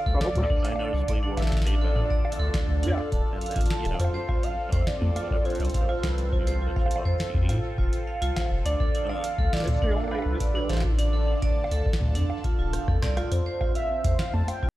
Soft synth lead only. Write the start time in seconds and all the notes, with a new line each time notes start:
Already playing: F5
0.21 D5
1.38 E5
1.67 D5
4.00 C5
4.43 F5
4.80 E5
4.87 D5
5.45 C5
6.03 B4
6.33 C5
8.66 D5
9.09 F5
9.53 D5
10.11 B4
10.70 C5
10.99 D5
13.32 C5
13.75 E5
14.19 F5
14.34 A5
14.48 G5